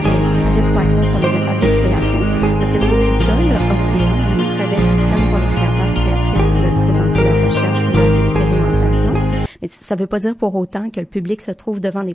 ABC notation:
X:1
M:4/4
L:1/16
Q:1/4=76
K:Ablyd
V:1 name="Analog synth pad"
[A,gbc']16 | [Afbd']16 | [A,gc']16 |]
V:2 name="Hollow-body jazz guitar"
A6 c2 B4 A2 B2- | B12 z4 | A4 B2 c2 B2 A4 A2 |]
V:3 name="Clean electric guitar"
E, C2 A,2 C G C [E,G] C G A,2 C G C | [F,F] D F A, F D F D [F,F] D F A, F D F D | E, C2 A, G C G C [E,G] C2 A,2 C2 C |]
V:4 name="Overdriven electric guitar"
[A,CE]8 [A,CEG]2 [CE]6 | [B,,D,F,B,DA]2 [F,B,DA]6 [B,,D,F,B,DA]2 [F,B,DA]6 | z16 |]
V:5 name="Analog synth bass" clef=bass
A,,,2 A,,,2 A,,,2 A,,2 A,,,2 A,,,2 A,,,2 A,,,2 | B,,,2 B,,,2 B,,,2 B,,2 B,,,2 B,,,2 B,,,2 B,,,2 | A,,,2 A,,,2 A,,,2 A,,2 A,,,2 A,,,2 A,,,2 A,,,2 |]